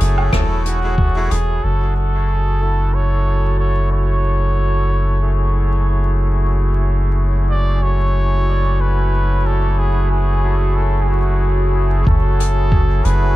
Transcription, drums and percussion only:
0.00 closed hi-hat
0.18 low woodblock
0.33 kick, cross-stick
0.66 closed hi-hat
0.98 kick
1.31 closed hi-hat
12.07 kick
12.40 closed hi-hat
12.72 kick
13.05 closed hi-hat

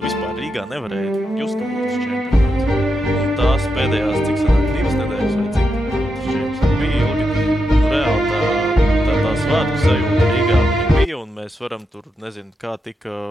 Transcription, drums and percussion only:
2.33 taiko
3.41 taiko
4.48 taiko
5.56 taiko
6.63 taiko
7.70 taiko
8.77 taiko
9.83 taiko low-mid
10.18 taiko low-mid
10.54 taiko low
10.89 taiko

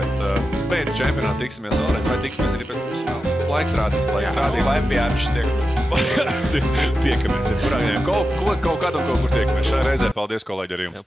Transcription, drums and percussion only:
0.02 high bongo, high conga, high timbale, long guiro, maracas
0.20 high conga, maracas
0.36 high bongo, high conga, high timbale, short guiro, maracas
0.53 high conga, high timbale, short guiro, maracas
0.70 high bongo, high conga, long guiro, maracas
0.87 high conga, high timbale, maracas
1.04 high bongo, low bongo, high conga, high timbale, short guiro, maracas
1.21 high conga, short guiro, maracas
1.71 low bongo, low conga, high timbale, long guiro, maracas
1.88 low bongo, low conga, high timbale, long guiro, maracas
2.05 low bongo, low conga, high timbale, long guiro, maracas
2.39 low bongo, low conga, high timbale, maracas
2.73 cowbell, high conga, long guiro, maracas
2.90 high conga, maracas
3.07 cowbell, high conga, low agogo, short guiro, maracas
3.23 cowbell, high conga, short guiro, maracas
3.40 cowbell, high conga, low agogo, long guiro, maracas
3.57 high conga, low agogo, maracas
3.74 cowbell, high conga, short guiro, maracas
3.90 cowbell, high conga, low agogo, short guiro, maracas
4.07 cowbell, high conga, low agogo, long guiro, maracas
4.25 cowbell, high conga, maracas
4.42 cowbell, high conga, low agogo, short guiro, maracas
4.59 low agogo, short guiro, maracas
4.76 cowbell, high conga, low conga, low agogo, long guiro, maracas
4.92 high conga, low conga, maracas
5.09 cowbell, high conga, low timbale, low agogo, short guiro, maracas
5.26 high conga, low agogo, short guiro, maracas
5.44 cowbell, high conga, long guiro, maracas
5.60 high conga, maracas
5.76 cowbell, high conga, low agogo, short guiro, maracas
5.93 cowbell, high conga, short guiro, maracas
6.10 cowbell, high conga, low agogo, long guiro, maracas
6.27 high conga, low agogo, maracas
6.44 cowbell, high conga, low timbale, short guiro, maracas
6.61 cowbell, high conga, low agogo, short guiro, maracas
6.77 cowbell, high conga, low agogo, long guiro, maracas
6.94 cowbell, high conga, maracas
7.11 cowbell, high conga, low agogo, short guiro, maracas
7.28 high conga, low agogo, short guiro, maracas
7.45 cowbell, high conga, low conga, low agogo, long guiro, maracas
7.62 high conga, low conga, high timbale, maracas
7.73 low timbale
7.79 cowbell, high conga, low agogo, short guiro, maracas
7.85 low timbale
7.96 high conga, low timbale, low agogo, short guiro, maracas
8.13 cowbell, high conga, long guiro, maracas
8.29 high conga, maracas
8.46 cowbell, high conga, low agogo, short guiro, maracas
8.64 cowbell, high conga, short guiro, maracas
8.81 cowbell, high conga, low agogo, long guiro, maracas
8.97 high conga, low agogo, maracas
9.14 cowbell, high conga, low timbale, short guiro, maracas
9.32 cowbell, high conga, low agogo, short guiro, maracas
9.48 cowbell, high conga, low agogo, long guiro, maracas
9.65 cowbell, high conga, maracas
9.82 cowbell, high conga, low agogo, short guiro, maracas
9.99 high conga, low agogo, short guiro, maracas

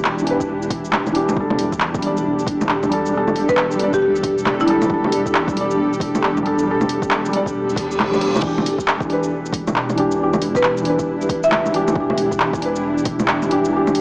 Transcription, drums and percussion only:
0.05 clap
0.19 shaker
0.27 open hi-hat
0.40 kick, shaker
0.62 shaker
0.70 kick, open hi-hat
0.85 shaker
0.93 clap, low bongo
1.06 low bongo, shaker
1.15 open hi-hat
1.29 low bongo, shaker
1.36 kick
1.50 low bongo
1.59 open hi-hat
1.72 kick, shaker
1.80 clap
1.94 kick, shaker
2.02 open hi-hat
2.17 shaker
2.39 shaker
2.47 kick, open hi-hat
2.61 low bongo, shaker
2.69 clap
2.83 low bongo, shaker
2.92 open hi-hat
3.06 shaker
3.28 low bongo, shaker
3.36 open hi-hat
3.49 kick, shaker
3.57 clap
3.71 shaker
3.79 open hi-hat
3.93 kick, shaker
4.16 shaker
4.23 kick, open hi-hat
4.38 shaker
4.46 clap, low bongo
4.60 low bongo, shaker
4.67 open hi-hat
4.82 low bongo, shaker
4.90 kick
5.04 low bongo
5.12 open hi-hat
5.26 kick, shaker
5.35 clap
5.48 kick, shaker
5.57 open hi-hat
5.71 shaker
5.93 shaker
6.00 kick, open hi-hat
6.15 low bongo, shaker
6.23 clap
6.37 low bongo, shaker
6.46 open hi-hat
6.59 shaker
6.81 low bongo, shaker
6.89 open hi-hat
7.02 kick, shaker
7.11 clap
7.25 shaker
7.33 open hi-hat
7.46 kick, shaker
7.70 shaker
7.76 kick, open hi-hat
7.91 shaker
8.00 clap, low bongo
8.14 low bongo, shaker
8.21 open hi-hat
8.36 low bongo, shaker
8.42 kick, crash
8.58 low bongo
8.66 open hi-hat
8.79 kick, shaker
8.88 clap
9.01 kick, shaker
9.10 open hi-hat
9.23 shaker
9.46 shaker
9.53 kick, open hi-hat
9.68 low bongo, shaker
9.76 clap
9.90 low bongo, shaker
9.98 open hi-hat
10.11 shaker
10.34 low bongo, shaker
10.42 open hi-hat
10.55 kick, shaker
10.63 clap
10.77 shaker
10.85 open hi-hat
10.99 kick, shaker
11.21 shaker
11.29 kick, open hi-hat
11.43 shaker
11.52 clap, low bongo
11.66 low bongo, shaker
11.74 open hi-hat
11.88 low bongo, shaker
11.95 kick
12.10 low bongo
12.18 open hi-hat
12.31 kick, shaker
12.40 clap
12.53 kick, shaker
12.62 open hi-hat
12.76 shaker
12.98 shaker
13.05 kick, open hi-hat
13.20 low bongo, shaker
13.28 clap
13.42 low bongo, shaker
13.51 open hi-hat
13.65 shaker
13.87 low bongo, shaker
13.95 open hi-hat

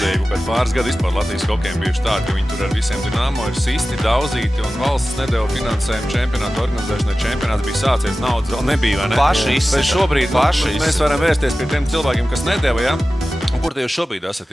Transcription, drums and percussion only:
0.03 closed hi-hat
0.14 kick, closed hi-hat
0.35 clap, open hi-hat
0.57 kick, clap, closed hi-hat
0.67 closed hi-hat
0.78 open hi-hat
0.89 closed hi-hat
0.99 kick, closed hi-hat
1.10 closed hi-hat
1.21 open hi-hat
1.32 closed hi-hat
1.42 kick, clap, closed hi-hat
1.64 open hi-hat
1.75 closed hi-hat
1.85 kick, closed hi-hat, ride
2.07 open hi-hat, ride
2.17 closed hi-hat
2.28 kick, clap, closed hi-hat, ride
2.39 clap
2.50 open hi-hat, ride
2.60 closed hi-hat
2.71 kick, closed hi-hat, ride
2.92 open hi-hat, ride
3.03 closed hi-hat
3.14 kick, clap, closed hi-hat, ride
3.35 open hi-hat, ride
3.46 closed hi-hat
3.57 kick, closed hi-hat, ride
3.78 clap, open hi-hat, ride
3.89 closed hi-hat
4.00 kick, clap, closed hi-hat, ride
4.21 open hi-hat, ride
4.32 closed hi-hat
4.42 kick, closed hi-hat, ride
4.64 open hi-hat, ride
4.74 closed hi-hat
4.85 kick, clap, closed hi-hat, ride
5.06 open hi-hat, ride
5.17 closed hi-hat
5.28 kick, closed hi-hat, ride
5.49 open hi-hat, ride
5.60 closed hi-hat
5.71 kick, clap, closed hi-hat, ride
5.82 clap
5.92 open hi-hat, ride
6.03 closed hi-hat
6.14 kick, closed hi-hat, ride
6.35 open hi-hat, ride
6.46 closed hi-hat
6.57 kick, clap, closed hi-hat, ride
6.78 open hi-hat, ride
6.89 closed hi-hat
6.99 kick, closed hi-hat, ride
7.10 closed hi-hat
7.21 clap, open hi-hat, ride
7.32 closed hi-hat
7.42 kick, clap, closed hi-hat, ride
7.53 closed hi-hat
7.64 open hi-hat, ride
7.74 closed hi-hat
7.85 kick, closed hi-hat, ride
7.96 closed hi-hat
8.07 open hi-hat, ride
8.17 closed hi-hat
8.28 kick, clap, closed hi-hat, ride
8.39 closed hi-hat
8.50 open hi-hat, ride
8.60 closed hi-hat
8.71 kick, closed hi-hat, crash, ride
8.92 open hi-hat, ride
9.03 closed hi-hat
9.14 kick, clap, closed hi-hat, ride
9.25 clap
9.35 open hi-hat, ride
9.46 closed hi-hat
9.57 kick, closed hi-hat, ride
9.78 open hi-hat, ride
9.89 closed hi-hat
10.00 kick, clap, closed hi-hat, ride
10.21 open hi-hat, ride
10.32 closed hi-hat
10.42 kick, closed hi-hat, ride
10.64 clap, open hi-hat, ride
10.74 closed hi-hat
10.85 kick, clap, closed hi-hat, ride
11.07 open hi-hat, ride
11.17 closed hi-hat
11.28 kick, closed hi-hat, ride
11.49 open hi-hat, ride
11.60 closed hi-hat
11.71 kick, clap, closed hi-hat, ride
11.92 open hi-hat, ride
12.03 closed hi-hat
12.14 kick, closed hi-hat, ride
12.35 open hi-hat, ride
12.46 closed hi-hat
12.57 kick, clap, closed hi-hat, ride
12.67 clap
12.78 open hi-hat, ride
12.89 closed hi-hat
13.00 kick, closed hi-hat, ride
13.21 open hi-hat, ride
13.32 closed hi-hat
13.42 kick, clap, closed hi-hat, ride
13.64 open hi-hat, ride

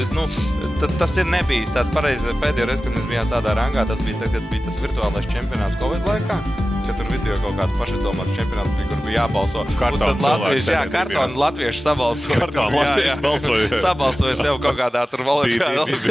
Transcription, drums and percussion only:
0.11 kick, closed hi-hat, tambourine
0.24 closed hi-hat, tambourine
0.37 kick, closed hi-hat, tambourine
0.50 tambourine
0.63 closed hi-hat, tambourine
0.76 closed hi-hat, tambourine
0.89 snare, closed hi-hat, tambourine
1.02 snare, closed hi-hat, mid tom
1.15 closed hi-hat, tambourine
1.28 closed hi-hat, tambourine
1.41 kick, closed hi-hat, tambourine
1.54 closed hi-hat, tambourine
1.67 kick, closed hi-hat, tambourine
1.80 closed hi-hat, tambourine
1.93 snare, closed hi-hat, tambourine
2.06 closed hi-hat, tambourine
2.19 closed hi-hat, tambourine
2.32 closed hi-hat, tambourine
2.44 kick, closed hi-hat, tambourine
2.70 closed hi-hat, tambourine
2.83 closed hi-hat, tambourine
2.96 snare, closed hi-hat, tambourine
3.09 mid tom
3.22 closed hi-hat, tambourine
3.35 closed hi-hat, tambourine
3.48 kick, closed hi-hat, tambourine
3.61 closed hi-hat, tambourine
3.74 closed hi-hat, tambourine
3.87 closed hi-hat, tambourine
4.00 snare, closed hi-hat, tambourine
4.13 closed hi-hat, tambourine
4.25 kick, closed hi-hat, tambourine
4.38 closed hi-hat, tambourine
4.51 kick, closed hi-hat, tambourine
4.77 closed hi-hat, tambourine
4.90 closed hi-hat, tambourine
5.03 snare, closed hi-hat, tambourine
5.16 snare, mid tom
5.29 closed hi-hat, tambourine
5.42 closed hi-hat, tambourine
5.55 kick, closed hi-hat, tambourine
5.68 closed hi-hat, tambourine
5.81 closed hi-hat, tambourine
5.94 closed hi-hat, tambourine
6.07 snare, closed hi-hat, tambourine
6.19 closed hi-hat, tambourine
6.32 closed hi-hat, tambourine
6.45 closed hi-hat, tambourine
6.58 kick, closed hi-hat, tambourine
6.84 closed hi-hat, tambourine
6.97 closed hi-hat, tambourine
7.10 snare, closed hi-hat, tambourine
7.23 mid tom
7.36 closed hi-hat, tambourine
7.49 closed hi-hat, tambourine
7.62 kick, closed hi-hat, tambourine
7.75 closed hi-hat, tambourine
7.87 closed hi-hat, tambourine
8.00 closed hi-hat, tambourine
8.13 snare, closed hi-hat, tambourine
8.26 closed hi-hat, tambourine
8.39 kick, closed hi-hat, tambourine
8.52 closed hi-hat, tambourine
8.65 kick, closed hi-hat, tambourine
8.78 tambourine
8.91 closed hi-hat, tambourine
9.04 closed hi-hat, tambourine
9.17 snare, closed hi-hat, tambourine
9.30 snare, closed hi-hat, mid tom, tambourine
9.42 kick, closed hi-hat, tambourine
9.56 closed hi-hat, tambourine
9.68 kick, closed hi-hat, tambourine
9.81 closed hi-hat, tambourine
9.94 kick, closed hi-hat, high tom, tambourine
10.07 closed hi-hat, tambourine
10.20 snare, closed hi-hat, mid tom, tambourine
10.33 closed hi-hat, mid tom, tambourine
10.46 closed hi-hat, tambourine
10.59 closed hi-hat, mid tom, tambourine
10.72 crash

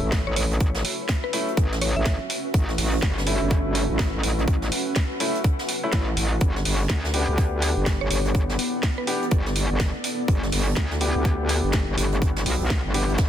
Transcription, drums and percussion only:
0.12 kick, snare, closed hi-hat
0.36 closed hi-hat, open hi-hat
0.51 closed hi-hat
0.60 kick, closed hi-hat
0.75 snare
0.85 closed hi-hat, open hi-hat
1.09 kick, snare, closed hi-hat
1.33 closed hi-hat, open hi-hat
1.48 closed hi-hat
1.57 kick, closed hi-hat
1.72 snare
1.81 closed hi-hat, open hi-hat
2.05 kick, snare, closed hi-hat
2.30 closed hi-hat, open hi-hat
2.54 kick, closed hi-hat
2.69 snare
2.78 snare, open hi-hat
3.02 kick, snare
3.18 snare
3.27 closed hi-hat, open hi-hat
3.50 kick, closed hi-hat
3.75 snare, closed hi-hat, open hi-hat
3.99 kick, snare, closed hi-hat
4.23 closed hi-hat, open hi-hat
4.39 closed hi-hat
4.47 kick, closed hi-hat
4.62 snare
4.72 closed hi-hat, open hi-hat
4.95 kick, snare, closed hi-hat
5.20 closed hi-hat, open hi-hat
5.35 closed hi-hat
5.44 kick, closed hi-hat
5.59 snare
5.69 closed hi-hat, open hi-hat
5.92 kick, snare, closed hi-hat
6.17 closed hi-hat, open hi-hat
6.41 kick, closed hi-hat
6.56 snare
6.65 snare, open hi-hat
6.89 kick, snare, closed hi-hat
7.04 snare
7.13 closed hi-hat, open hi-hat
7.38 kick, closed hi-hat
7.62 snare, closed hi-hat, open hi-hat
7.86 kick, snare, closed hi-hat
8.11 closed hi-hat, open hi-hat
8.25 closed hi-hat
8.35 kick, closed hi-hat
8.49 snare
8.59 closed hi-hat, open hi-hat
8.83 kick, snare, closed hi-hat
9.07 closed hi-hat, open hi-hat
9.22 closed hi-hat
9.31 kick, closed hi-hat
9.46 snare
9.56 closed hi-hat, open hi-hat
9.80 kick, snare, closed hi-hat
10.04 closed hi-hat, open hi-hat
10.28 kick, closed hi-hat
10.43 snare
10.52 snare, open hi-hat
10.77 kick, snare
10.91 snare
11.01 closed hi-hat, open hi-hat
11.25 kick, closed hi-hat
11.49 snare, closed hi-hat, open hi-hat
11.73 kick, snare, closed hi-hat
11.98 closed hi-hat, open hi-hat
12.12 closed hi-hat
12.22 kick, closed hi-hat
12.36 snare
12.46 snare, open hi-hat
12.70 kick, snare
12.94 closed hi-hat, open hi-hat
13.09 closed hi-hat
13.18 kick, snare, closed hi-hat

